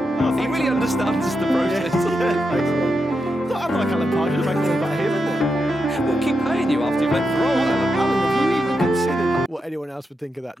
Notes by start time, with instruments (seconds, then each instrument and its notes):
Already playing: upright piano D2 A2 C4 F4, ambient pad A3 F4 C5, cello D4
0.05 synth pluck C5
0.19 upright piano C2, ambient pad G3 E4 D5, cello C4, synth pluck C4
0.34 synth pluck E4
0.49 synth pluck E4
0.63 synth pluck C4
0.77 upright piano G2
0.92 synth pluck E4
1.05 synth pluck C4, cello D4
1.21 cello F4
1.33 cello E4, synth pluck E4
1.49 synth pluck C4
1.64 synth pluck G4
1.79 synth pluck C5
1.92 upright piano F2, ambient pad A3 F4 C5, cello F4, synth pluck F4
2.09 synth pluck A4
2.24 synth pluck A4
2.38 synth pluck F4
2.51 upright piano C3, cello D4
2.68 synth pluck A4
2.82 synth pluck F4
3.11 cello C4, synth pluck A4
3.26 synth pluck F4
3.40 synth pluck C5
3.55 synth pluck F5
3.68 upright piano G2, cello B3, ambient pad D4 D5, synth pluck G4
3.83 synth pluck B4
3.98 synth pluck B4
4.12 synth pluck G4
4.26 upright piano D3
4.41 synth pluck B4
4.55 cello D4, synth pluck G4
4.83 cello E4, synth pluck B4
4.99 synth pluck G4
5.13 synth pluck D5
5.26 synth pluck G5
5.40 upright piano D2, synth pluck D4, cello D4, ambient pad F4
5.54 synth pluck F4
5.69 cello E4, synth pluck F4
5.84 synth pluck D4, cello D4
5.97 upright piano A2, cello C4
6.13 synth pluck F4
6.26 synth pluck D4
6.54 synth pluck F4
6.69 synth pluck D4
6.83 cello D4, synth pluck A4
6.97 synth pluck C5
7.11 upright piano C2, ambient pad C4 G4, synth pluck C4, cello E4
7.26 synth pluck E4
7.40 synth pluck E4
7.54 synth pluck C4
7.69 upright piano G2
7.82 synth pluck E4
7.95 synth pluck C4, cello G4
8.25 synth pluck E4
8.38 synth pluck C4
8.52 synth pluck G4
8.66 synth pluck C5
8.79 upright piano F2, synth pluck F4, cello A4, ambient pad A4 C5
8.94 synth pluck A4
9.08 cello F4, synth pluck A4
9.23 synth pluck F4
9.37 upright piano C3